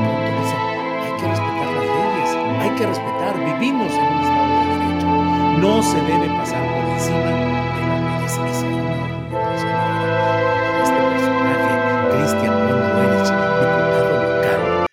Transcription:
0.00 1.04 A1 medium
0.00 1.04 A2 medium
0.00 3.72 E3 soft
0.00 0.35 A3 soft
0.00 1.18 C4 soft
0.00 0.34 E4 soft
0.00 0.32 C5 soft
0.00 0.79 B5 medium
0.35 0.79 C4 soft
0.35 0.79 A4 soft
0.35 0.78 E5 soft
0.77 1.21 A3 soft
0.77 1.20 E4 soft
0.77 1.20 C5 soft
0.77 1.20 C6 medium
1.19 2.31 G#1 medium
1.19 2.31 G#2 soft
1.19 1.61 G#3 soft
1.19 2.45 B3 soft
1.19 1.60 E4 soft
1.19 1.60 G#5 soft
1.19 2.03 B5 medium
1.61 2.07 B3 soft
1.61 2.05 G#4 soft
1.61 2.05 E5 soft
2.03 2.49 G#3 soft
2.03 2.47 E4 soft
2.03 2.48 G#5 soft
2.03 2.47 A5 medium
2.47 3.59 A1 medium
2.47 3.58 A2 medium
2.47 2.87 C4 soft
2.47 3.76 C4 soft
2.47 2.88 E4 soft
2.47 2.88 A4 soft
2.47 3.33 B5 medium
2.90 3.33 A3 soft
2.90 3.33 C4 soft
2.90 3.33 C5 soft
3.29 3.75 E4 soft
3.29 3.75 A4 soft
3.29 3.53 C6 medium
3.33 3.76 C4 soft
3.73 6.42 F1 soft
3.73 6.42 F2 soft
3.73 7.88 F3 soft
3.73 5.05 A3 soft
3.73 6.28 D4 soft
3.73 5.05 A4 soft
3.73 5.04 D5 soft
3.73 4.61 A5 medium
4.61 5.07 G5 medium
5.06 6.44 A3 soft
5.06 6.43 A4 soft
5.06 6.44 D5 soft
5.06 5.60 A5 soft
5.61 5.71 B5 soft
5.72 5.81 A5 soft
5.80 5.90 G5 soft
5.90 5.98 A5 soft
5.99 6.45 A5 medium
6.45 9.06 E1 soft
6.45 9.06 E2 soft
6.45 8.93 B3 soft
6.45 9.07 B3 soft
6.45 9.06 E4 soft
6.45 9.05 E5 soft
6.45 8.85 G#5 medium
7.88 8.97 E3 soft
9.28 12.00 A1 soft
9.28 10.69 E3 soft
9.28 14.54 E4 soft
9.28 9.74 A4 soft
9.28 11.99 C5 soft
9.28 11.98 E5 soft
9.28 11.99 A5 soft
9.32 12.00 E3 soft
9.32 12.00 C5 soft
9.32 14.59 E5 soft
9.78 10.25 B4 soft
10.26 12.03 C5 soft
10.73 11.61 C4 medium
11.62 12.04 B3 soft
12.03 13.28 G1 soft
12.03 14.60 G3 soft
12.03 12.89 A3 soft
12.03 14.54 G4 soft
12.03 14.54 B4 soft
12.03 14.58 B4 soft
12.03 14.55 B4 soft
12.03 13.29 E5 soft
12.03 14.54 G5 soft
12.89 13.31 G3 medium
13.29 14.55 E1 soft
13.29 14.14 E3 medium
13.29 14.54 G5 soft
14.15 14.57 E3 medium
14.57 14.87 F1 soft
14.57 14.87 F3 medium
14.57 14.87 F3 soft
14.57 14.87 D4 soft
14.57 14.87 F4 soft
14.57 14.87 A4 soft
14.57 14.87 D5 soft
14.57 14.87 F5 soft
14.57 14.87 A5 medium

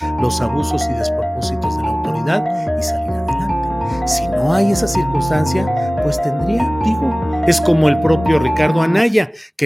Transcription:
0.00 0.18 D#2 loud
0.00 1.01 D#3 loud
0.00 0.17 A#5 medium
0.18 0.58 D#2 loud
0.18 1.22 F#3 medium
0.18 0.48 A5 medium
0.40 1.43 A#3 medium
0.49 0.69 A#5 medium
0.60 1.24 D#2 loud
0.60 1.00 D#4 medium
0.71 0.80 F#5 medium
0.81 1.00 F5 medium
1.01 2.05 D#4 medium
1.01 1.20 D#5 medium
1.22 1.34 F#2 loud
1.22 1.61 F5 medium
1.32 1.42 D#2 loud
1.43 1.63 D#2 loud
1.43 1.83 F#3 medium
1.63 2.03 D#2 loud
1.63 2.67 D#3 medium
1.63 1.83 A#5 loud
1.84 2.88 F#3 medium
1.84 2.13 A5 medium
2.04 2.48 D#3 loud
2.04 3.08 A#3 medium
2.15 2.34 A#5 medium
2.25 2.65 D#4 medium
2.36 2.45 F#5 medium
2.46 2.58 F#3 loud
2.46 2.65 F5 medium
2.57 2.66 D#3 loud
2.67 3.07 D#2 loud
2.67 3.29 D#4 medium
2.67 2.87 D#5 medium
2.88 3.27 F5 medium
3.08 3.28 D#2 loud
3.08 3.29 F#3 medium
3.29 3.49 A#1 loud
3.29 4.32 C#3 loud
3.29 6.57 C#3 medium
3.29 6.57 C4 medium
3.29 9.01 A#4 medium
3.29 3.48 A#5 loud
3.49 3.82 A#1 loud
3.49 4.53 F3 medium
3.49 3.79 A5 medium
3.70 4.74 A#3 medium
3.81 3.91 A#2 loud
3.81 4.00 A#5 medium
3.91 4.55 A#1 loud
3.91 4.31 C4 medium
4.02 4.11 F#5 medium
4.11 4.31 F5 medium
4.32 5.36 C4 medium
4.32 4.52 D#5 medium
4.53 4.73 A#2 loud
4.53 4.92 F5 medium
4.74 4.94 A#1 loud
4.74 5.13 F3 medium
4.94 5.34 A#1 loud
4.94 5.98 C#3 medium
4.94 5.14 A#5 loud
5.15 6.19 F3 medium
5.15 5.44 A5 medium
5.36 5.68 F2 loud
5.36 6.39 A#3 medium
5.46 5.65 A#5 medium
5.57 5.97 C4 medium
5.67 5.84 A#2 loud
5.67 5.77 F#5 medium
5.77 5.96 F5 medium
5.82 5.97 F2 loud
5.97 6.18 A#1 loud
5.97 6.60 C4 medium
5.97 6.17 D#5 medium
6.18 6.57 F5 medium
6.39 6.59 A#1 loud
6.39 6.60 F3 medium
6.60 6.80 D#2 loud
6.60 7.63 D#3 loud
6.60 9.01 F#3 medium
6.60 9.01 D#4 medium
6.60 6.79 A#5 loud
6.81 7.20 D#2 loud
6.81 7.84 F#3 medium
6.81 7.10 A5 medium
7.02 8.05 A#3 loud
7.11 7.31 A#5 medium
7.22 7.86 D#2 loud
7.22 7.62 D#4 medium
7.33 7.42 F#5 medium
7.43 7.62 F5 loud
7.63 8.67 D#4 medium
7.63 7.83 D#5 medium
7.84 7.96 F#2 loud
7.84 8.23 F5 medium
7.95 8.04 D#2 loud
8.05 8.25 D#2 loud
8.05 8.45 F#3 medium
8.26 8.65 D#2 loud
8.26 9.01 D#3 loud
8.26 8.45 A#5 loud
8.46 9.01 F#3 medium
8.46 8.75 A5 medium
8.67 9.01 D#3 loud
8.67 9.01 A#3 medium
8.78 8.97 A#5 medium
8.87 9.01 D#4 medium

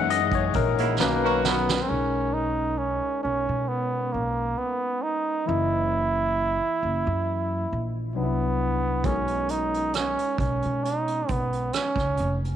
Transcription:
0.00 0.47 F#2 medium
0.00 0.25 E3 medium
0.00 0.96 E3 medium
0.00 0.25 G#3 medium
0.00 0.26 A#3 medium
0.00 0.96 A#3 medium
0.00 0.96 C#4 medium
0.00 0.26 D#4 medium
0.00 0.94 G#4 medium
0.00 0.10 D#5 medium
0.00 1.00 E5 medium
0.00 1.00 F#5 loud
0.10 0.35 D#5 loud
0.10 closed hi-hat medium
0.32 0.55 C#5 medium
0.32 kick medium
0.32 closed hi-hat soft
0.53 1.00 A#1 medium
0.53 1.01 A#4 medium
0.53 kick medium
0.53 closed hi-hat medium
0.78 0.95 C#3 medium
0.78 0.94 A#3 medium
0.78 0.94 E4 medium
0.78 closed hi-hat soft
0.99 1.79 B1 medium
0.99 1.87 B2 medium
0.99 1.87 D#3 medium
0.99 1.84 D#3 medium
0.99 1.84 F#3 soft
0.99 1.41 A#3 medium
0.99 1.87 C#4 medium
0.99 1.85 C#4 medium
0.99 1.87 A#4 medium
0.99 1.15 B4 medium
0.99 snare medium
1.16 1.23 B4 medium
1.23 1.53 D#3 medium
1.23 1.53 C#4 medium
1.23 1.53 F#4 medium
1.23 1.85 A#4 medium
1.44 1.84 B3 medium
1.44 snare medium
1.69 snare medium
1.82 1.91 C4 medium
1.87 2.99 B1 medium
1.87 5.42 G#3 medium
1.87 2.35 C#4 medium
1.87 5.43 C#4 soft
1.87 5.42 A#4 soft
1.91 5.44 D#4 medium
2.34 2.80 D#4 medium
2.78 3.23 C#4 medium
3.23 3.45 B1 medium
3.23 3.70 C#4 medium
3.49 4.16 B2 medium
3.68 4.14 B3 medium
4.12 4.53 B1 medium
4.12 4.59 A#3 medium
4.58 5.04 B3 medium
5.02 5.49 D#4 medium
5.45 6.57 F#1 medium
5.45 8.10 E3 soft
5.45 8.11 A#3 soft
5.45 7.90 E4 medium
5.45 8.12 D#5 soft
5.49 8.12 E4 medium
6.83 7.03 F#1 medium
7.07 7.64 F#2 medium
7.73 8.17 A#1 medium
8.15 9.05 C2 medium
8.15 9.04 F#3 soft
8.15 9.05 B3 soft
8.15 9.07 B3 medium
8.15 9.05 D4 soft
8.15 8.23 D#4 soft
8.23 9.09 E4 medium
9.03 10.15 B1 medium
9.03 12.56 G#3 medium
9.03 9.52 C#4 medium
9.03 12.56 C#4 medium
9.03 12.56 A#4 soft
9.03 kick medium
9.03 closed hi-hat medium
9.08 12.56 D#4 medium
9.27 closed hi-hat soft
9.49 9.97 D#4 medium
9.49 closed hi-hat medium
9.74 closed hi-hat soft
9.93 10.39 C#4 medium
9.93 cross-stick medium
9.93 closed hi-hat medium
10.18 closed hi-hat soft
10.38 10.61 B1 medium
10.38 10.86 C#4 medium
10.38 kick medium
10.38 closed hi-hat medium
10.62 11.22 B2 medium
10.62 closed hi-hat soft
10.84 11.31 D#4 medium
10.84 closed hi-hat medium
11.08 closed hi-hat soft
11.28 11.69 B1 medium
11.28 11.76 B3 medium
11.28 kick medium
11.28 closed hi-hat medium
11.53 closed hi-hat soft
11.73 12.38 C#4 medium
11.73 cross-stick medium
11.73 closed hi-hat medium
11.96 12.15 C#2 medium
11.96 kick medium
11.96 cross-stick soft
11.96 closed hi-hat soft
12.17 12.56 F1 medium
12.17 closed hi-hat medium
12.45 closed hi-hat soft

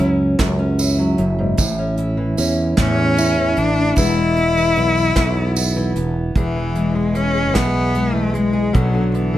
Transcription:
0.00 0.37 C#2 medium
0.00 0.38 F#2 medium
0.00 0.97 F#3 medium
0.00 0.58 C#4 medium
0.39 1.15 C#2 medium
0.39 1.17 F#2 medium
0.39 kick medium
0.39 snare medium
0.39 closed hi-hat medium
0.59 1.54 C#4 medium
0.78 1.98 E4 medium
0.78 closed hi-hat medium
0.78 tambourine medium
0.98 1.54 F#3 medium
1.18 1.57 F#1 medium
1.18 1.38 F#2 medium
1.18 closed hi-hat medium
1.38 1.59 G#2 medium
1.57 2.34 A1 medium
1.57 2.76 A2 medium
1.57 kick medium
1.57 closed hi-hat medium
1.57 tambourine medium
1.79 2.37 C#4 medium
1.97 3.17 E4 medium
1.97 closed hi-hat medium
2.17 3.37 E3 medium
2.37 2.76 E2 medium
2.37 2.97 C#4 medium
2.37 closed hi-hat medium
2.37 tambourine medium
2.77 3.54 E2 medium
2.77 3.97 A2 medium
2.77 3.60 C#4 loud
2.77 kick medium
2.77 snare medium
2.77 closed hi-hat medium
2.98 3.58 C#4 medium
3.17 6.36 E4 medium
3.17 closed hi-hat soft
3.17 tambourine medium
3.38 3.97 E3 medium
3.56 3.95 A1 medium
3.56 3.97 D4 loud
3.56 closed hi-hat soft
3.96 4.73 E1 medium
3.96 5.16 E2 medium
3.96 4.55 E3 medium
3.96 6.32 G#3 medium
3.96 4.16 B3 medium
3.96 5.93 E4 loud
3.96 kick medium
3.96 closed hi-hat medium
3.96 tambourine medium
4.17 4.37 B3 medium
4.36 4.76 B3 medium
4.36 closed hi-hat soft
4.57 5.75 E3 medium
4.57 tambourine soft
4.76 5.15 B1 medium
4.76 5.36 B3 medium
4.76 closed hi-hat soft
4.97 tambourine soft
5.16 5.92 B1 loud
5.16 6.35 E2 medium
5.16 kick medium
5.16 snare medium
5.16 closed hi-hat medium
5.37 5.56 B3 medium
5.56 5.95 B3 medium
5.56 closed hi-hat soft
5.56 tambourine medium
5.76 6.31 E3 medium
5.76 tambourine soft
5.96 6.34 E1 medium
5.96 8.73 B3 medium
5.96 closed hi-hat soft
6.35 7.55 E1 medium
6.35 7.53 E2 medium
6.35 6.97 E3 medium
6.35 7.33 G#4 medium
6.35 kick medium
6.35 closed hi-hat medium
6.55 6.94 E3 medium
6.75 7.14 G#3 soft
6.75 closed hi-hat soft
6.95 7.73 E3 medium
6.95 7.17 G#3 medium
7.15 7.93 G#3 medium
7.15 7.56 C#4 medium
7.15 closed hi-hat medium
7.35 7.53 G#4 medium
7.54 8.71 B1 medium
7.54 8.74 E2 medium
7.54 8.16 B3 medium
7.54 8.52 G#4 medium
7.54 kick medium
7.54 snare medium
7.54 closed hi-hat medium
7.74 8.12 E3 medium
7.95 8.32 G#3 medium
7.95 closed hi-hat soft
8.13 8.69 E3 medium
8.13 8.35 A3 medium
8.33 8.76 G#3 medium
8.33 8.70 G#3 medium
8.33 closed hi-hat soft
8.53 8.69 G#4 medium
8.73 9.37 B1 medium
8.73 8.94 B2 medium
8.73 8.92 D3 medium
8.73 9.17 F#3 medium
8.73 9.13 B3 medium
8.73 9.37 D4 medium
8.73 9.37 F#4 medium
8.73 kick medium
8.73 closed hi-hat medium
8.93 9.32 D3 medium
9.14 9.37 E3 medium
9.14 9.37 B3 medium
9.14 closed hi-hat soft
9.33 9.37 D3 medium

